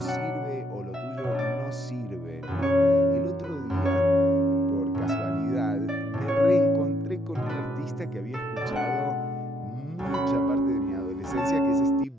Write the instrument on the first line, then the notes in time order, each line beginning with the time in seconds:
harp
Already playing: F#1 B2 F#3 E4 C#5 D5
0.00 B3 D4
0.08 F#5
0.94 E5
1.17 C#5
1.24 B2 F#3
1.31 B3 D4
1.39 D5
2.43 B4
2.47 F#2 E3
2.55 B3 C#4
2.62 C#5
3.44 B4
3.70 F#2
3.74 E3 B3
3.81 C#4
3.85 C#5
4.95 A2 E3
5.02 B3 C#4
5.09 E5
5.88 D5
6.14 A2 E3
6.21 B3 C#4
6.28 C#5
7.35 B2 G#3
7.42 B3 D4
7.49 B4
8.34 A4
8.56 D5
8.61 B2 G#3
8.69 B3 D4
8.76 F#5
9.99 D2 F#3
10.06 C#4 F#4
10.14 B5
11.24 D2 F#3
11.30 C#4
11.34 F#4 A5